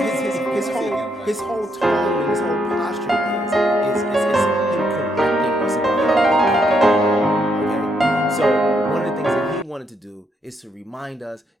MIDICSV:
0, 0, Header, 1, 3, 480
1, 0, Start_track
1, 0, Key_signature, -4, "minor"
1, 0, Tempo, 923077
1, 958, Time_signature, 3, 2, 24, 8
1, 958, Tempo, 851064
1, 1438, Tempo, 834492
1, 2878, Tempo, 801068
1, 4318, Tempo, 831025
1, 5485, End_track
2, 0, Start_track
2, 0, Title_t, "Grand piano"
2, 0, Program_c, 0, 0
2, 0, Control_c, 0, 64, 127
2, 0, Note_on_c, 0, 36, 48
2, 0, Note_on_c, 0, 67, 34
2, 0, Note_on_c, 0, 76, 31
2, 0, Note_on_c, 0, 84, 34
2, 1, Note_off_c, 0, 84, 0
2, 1, Note_on_c, 0, 84, 32
2, 215, Note_off_c, 0, 76, 0
2, 216, Note_off_c, 0, 84, 0
2, 236, Note_off_c, 0, 67, 0
2, 236, Note_on_c, 0, 67, 35
2, 238, Note_on_c, 0, 84, 35
2, 457, Note_off_c, 0, 67, 0
2, 458, Note_off_c, 0, 84, 0
2, 475, Note_on_c, 0, 76, 36
2, 477, Note_on_c, 0, 84, 39
2, 700, Note_off_c, 0, 76, 0
2, 700, Note_off_c, 0, 84, 0
2, 722, Note_on_c, 0, 67, 34
2, 722, Note_on_c, 0, 84, 37
2, 937, Note_off_c, 0, 36, 0
2, 937, Note_off_c, 0, 67, 0
2, 937, Note_off_c, 0, 84, 0
2, 944, Note_on_c, 0, 72, 81
2, 950, Note_on_c, 0, 65, 64
2, 951, Note_on_c, 0, 68, 63
2, 957, Note_on_c, 0, 41, 67
2, 969, Control_c, 0, 64, 0
2, 1048, Control_c, 0, 64, 127
2, 1197, Note_off_c, 0, 68, 0
2, 1206, Note_on_c, 0, 56, 42
2, 1206, Note_on_c, 0, 68, 48
2, 1418, Note_off_c, 0, 56, 0
2, 1418, Note_off_c, 0, 68, 0
2, 1438, Note_off_c, 0, 65, 0
2, 1446, Note_on_c, 0, 65, 41
2, 1447, Note_on_c, 0, 68, 51
2, 1661, Note_off_c, 0, 65, 0
2, 1661, Note_off_c, 0, 68, 0
2, 1668, Note_on_c, 0, 77, 80
2, 1672, Note_off_c, 0, 72, 0
2, 1683, Note_on_c, 0, 56, 49
2, 1683, Note_on_c, 0, 68, 47
2, 1899, Note_off_c, 0, 56, 0
2, 1900, Note_off_c, 0, 68, 0
2, 1915, Note_off_c, 0, 77, 0
2, 1915, Note_on_c, 0, 75, 90
2, 1929, Note_on_c, 0, 65, 52
2, 1931, Note_on_c, 0, 68, 61
2, 2140, Note_off_c, 0, 65, 0
2, 2141, Note_off_c, 0, 68, 0
2, 2160, Note_on_c, 0, 56, 49
2, 2162, Note_on_c, 0, 68, 54
2, 2271, Note_on_c, 0, 73, 87
2, 2275, Note_off_c, 0, 75, 0
2, 2374, Note_off_c, 0, 41, 0
2, 2375, Note_off_c, 0, 56, 0
2, 2376, Note_off_c, 0, 68, 0
2, 2384, Note_on_c, 0, 72, 96
2, 2394, Note_off_c, 0, 73, 0
2, 2394, Note_on_c, 0, 43, 68
2, 2409, Control_c, 0, 64, 0
2, 2517, Control_c, 0, 64, 127
2, 2637, Note_on_c, 0, 55, 56
2, 2644, Note_on_c, 0, 63, 58
2, 2854, Note_off_c, 0, 55, 0
2, 2857, Note_off_c, 0, 63, 0
2, 2864, Note_on_c, 0, 70, 80
2, 2870, Note_off_c, 0, 72, 0
2, 2871, Note_on_c, 0, 63, 64
2, 2874, Note_on_c, 0, 67, 69
2, 2876, Note_on_c, 0, 58, 47
2, 3096, Note_off_c, 0, 58, 0
2, 3120, Note_off_c, 0, 63, 0
2, 3124, Note_on_c, 0, 55, 55
2, 3129, Note_on_c, 0, 63, 57
2, 3241, Note_off_c, 0, 67, 0
2, 3260, Note_off_c, 0, 70, 0
2, 3265, Note_on_c, 0, 72, 88
2, 3341, Note_off_c, 0, 55, 0
2, 3343, Note_off_c, 0, 63, 0
2, 3345, Note_on_c, 0, 73, 69
2, 3346, Note_off_c, 0, 72, 0
2, 3370, Note_on_c, 0, 58, 53
2, 3372, Note_on_c, 0, 63, 61
2, 3410, Note_off_c, 0, 73, 0
2, 3410, Note_on_c, 0, 75, 84
2, 3460, Note_on_c, 0, 77, 83
2, 3464, Note_off_c, 0, 75, 0
2, 3506, Note_on_c, 0, 79, 76
2, 3508, Note_off_c, 0, 77, 0
2, 3549, Note_off_c, 0, 79, 0
2, 3549, Note_on_c, 0, 82, 75
2, 3583, Note_off_c, 0, 58, 0
2, 3584, Note_off_c, 0, 63, 0
2, 3590, Note_off_c, 0, 82, 0
2, 3595, Note_on_c, 0, 80, 78
2, 3617, Note_on_c, 0, 55, 56
2, 3619, Note_on_c, 0, 63, 58
2, 3635, Note_off_c, 0, 80, 0
2, 3642, Note_on_c, 0, 79, 84
2, 3684, Note_off_c, 0, 79, 0
2, 3684, Note_on_c, 0, 77, 73
2, 3732, Note_off_c, 0, 77, 0
2, 3732, Note_on_c, 0, 75, 71
2, 3783, Note_on_c, 0, 73, 76
2, 3785, Note_off_c, 0, 75, 0
2, 3815, Note_off_c, 0, 43, 0
2, 3825, Note_off_c, 0, 55, 0
2, 3826, Note_off_c, 0, 63, 0
2, 3840, Note_off_c, 0, 73, 0
2, 3845, Note_on_c, 0, 72, 97
2, 3849, Control_c, 0, 64, 0
2, 3851, Note_on_c, 0, 63, 73
2, 3854, Note_on_c, 0, 68, 83
2, 3858, Note_on_c, 0, 44, 73
2, 3935, Control_c, 0, 64, 127
2, 4088, Note_on_c, 0, 51, 52
2, 4093, Note_on_c, 0, 60, 53
2, 4299, Note_off_c, 0, 51, 0
2, 4302, Note_off_c, 0, 60, 0
2, 4327, Note_on_c, 0, 56, 42
2, 4327, Note_on_c, 0, 60, 47
2, 4535, Note_off_c, 0, 56, 0
2, 4535, Note_off_c, 0, 60, 0
2, 4535, Note_off_c, 0, 63, 0
2, 4536, Note_off_c, 0, 68, 0
2, 4552, Note_on_c, 0, 77, 92
2, 4556, Note_off_c, 0, 72, 0
2, 4560, Note_on_c, 0, 51, 45
2, 4561, Note_on_c, 0, 60, 47
2, 4772, Note_off_c, 0, 51, 0
2, 4773, Note_off_c, 0, 60, 0
2, 4789, Note_on_c, 0, 75, 76
2, 4791, Note_off_c, 0, 77, 0
2, 4795, Note_on_c, 0, 68, 62
2, 4798, Note_on_c, 0, 72, 60
2, 4802, Note_on_c, 0, 56, 45
2, 4804, Note_on_c, 0, 60, 55
2, 5013, Note_off_c, 0, 56, 0
2, 5014, Note_off_c, 0, 60, 0
2, 5041, Note_on_c, 0, 51, 41
2, 5043, Note_on_c, 0, 60, 42
2, 5252, Note_off_c, 0, 68, 0
2, 5253, Note_off_c, 0, 72, 0
2, 5255, Note_off_c, 0, 51, 0
2, 5257, Note_off_c, 0, 60, 0
2, 5259, Note_off_c, 0, 44, 0
2, 5268, Note_on_c, 0, 73, 76
2, 5272, Note_off_c, 0, 75, 0
2, 5275, Note_on_c, 0, 65, 58
2, 5275, Note_on_c, 0, 67, 57
2, 5282, Note_on_c, 0, 36, 52
2, 5284, Control_c, 0, 64, 0
2, 5389, Control_c, 0, 64, 127
2, 5485, Note_off_c, 0, 36, 0
2, 5485, Note_off_c, 0, 65, 0
2, 5485, Note_off_c, 0, 67, 0
2, 5485, Note_off_c, 0, 73, 0
2, 5485, End_track
3, 0, Start_track
3, 0, Title_t, "Cello"
3, 0, Program_c, 1, 42
3, 0, Note_on_c, 1, 60, 55
3, 477, Note_off_c, 1, 60, 0
3, 5485, End_track
0, 0, End_of_file